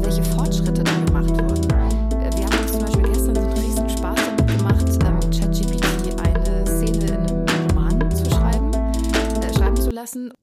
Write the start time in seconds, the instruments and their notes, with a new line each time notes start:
Already playing: 808-style bass E1, grand piano E3 G3 B3 E4, tine electric piano G3 E4 F#4
0.04 tine electric piano E3, grand piano E3, closed hi-hat
0.25 grand piano E3, closed hi-hat
0.32 closed hi-hat
0.39 closed hi-hat
0.45 grand piano E3, tine electric piano G3, closed hi-hat
0.66 grand piano B3, closed hi-hat
0.87 grand piano E3, tine electric piano F#4, snare, clap, closed hi-hat
1.07 808-style bass E1, grand piano E3, kick, closed hi-hat
1.28 tine electric piano E4, grand piano E4, closed hi-hat
1.39 cross-stick
1.49 808-style bass E2, grand piano G3, closed hi-hat
1.56 closed hi-hat
1.63 closed hi-hat
1.70 808-style bass A1, analog polysynth A2 C3 E3 G3 B3, tine electric piano A3, grand piano A3, kick, closed hi-hat
1.90 grand piano A3, closed hi-hat
2.11 grand piano A3, tine electric piano C4, closed hi-hat
2.32 grand piano E4, closed hi-hat
2.37 closed hi-hat
2.42 closed hi-hat
2.47 closed hi-hat
2.52 grand piano A3, tine electric piano A4, snare, clap, closed hi-hat
2.58 closed hi-hat
2.63 closed hi-hat
2.68 closed hi-hat
2.73 grand piano A3, closed hi-hat
2.80 closed hi-hat
2.87 closed hi-hat
2.94 808-style bass A1, tine electric piano G4, grand piano G4, kick, closed hi-hat
3.04 cross-stick
3.14 grand piano C4, closed hi-hat
3.35 tine electric piano A3, grand piano A3, closed hi-hat
3.56 grand piano A3, open hi-hat
3.76 grand piano A3, tine electric piano C4, closed hi-hat
3.97 grand piano E4, closed hi-hat
4.18 grand piano A3, tine electric piano A4, snare, clap, closed hi-hat
4.38 808-style bass A2, grand piano A3, kick, closed hi-hat
4.49 snare
4.59 tine electric piano G4, grand piano G4, closed hi-hat
4.70 808-style bass E2, kick, cross-stick
4.80 grand piano C4, closed hi-hat
4.87 closed hi-hat
4.94 closed hi-hat
5.01 808-style bass E1, analog polysynth G2 B2 D3 F#3 C#4, grand piano E3, tine electric piano E3, kick, closed hi-hat
5.21 grand piano E3, closed hi-hat
5.42 grand piano E3, tine electric piano G3, closed hi-hat
5.63 grand piano B3, closed hi-hat
5.68 closed hi-hat
5.73 closed hi-hat
5.78 closed hi-hat
5.83 grand piano E3, tine electric piano F#4, snare, clap, closed hi-hat
5.89 closed hi-hat
5.94 closed hi-hat
5.99 closed hi-hat
6.04 grand piano E3, closed hi-hat
6.11 closed hi-hat
6.18 closed hi-hat
6.25 808-style bass E1, tine electric piano E4, grand piano E4, kick, closed hi-hat
6.35 cross-stick
6.45 grand piano G3, closed hi-hat
6.66 tine electric piano E3, grand piano E3, closed hi-hat
6.87 grand piano E3, closed hi-hat
6.94 closed hi-hat
7.01 closed hi-hat
7.08 grand piano E3, tine electric piano G3, closed hi-hat
7.28 grand piano B3, closed hi-hat
7.49 grand piano E3, tine electric piano F#4, snare, clap, closed hi-hat
7.69 808-style bass E1, grand piano E3, kick, closed hi-hat
7.90 tine electric piano E4, grand piano E4, closed hi-hat
8.01 cross-stick
8.11 808-style bass E2, grand piano G3, closed hi-hat
8.18 closed hi-hat
8.25 closed hi-hat
8.32 808-style bass A1, analog polysynth A2 C3 E3 G3 B3, tine electric piano A3, grand piano A3, kick, closed hi-hat
8.52 grand piano A3, closed hi-hat
8.73 grand piano A3, tine electric piano C4, closed hi-hat
8.94 grand piano E4, closed hi-hat
8.99 closed hi-hat
9.04 closed hi-hat
9.09 closed hi-hat
9.14 grand piano A3, tine electric piano A4, snare, clap, closed hi-hat
9.20 closed hi-hat
9.25 closed hi-hat
9.30 closed hi-hat
9.35 grand piano A3, closed hi-hat
9.42 closed hi-hat
9.49 closed hi-hat
9.56 808-style bass A1, tine electric piano G4, grand piano G4, kick, closed hi-hat
9.66 cross-stick
9.76 grand piano C4, closed hi-hat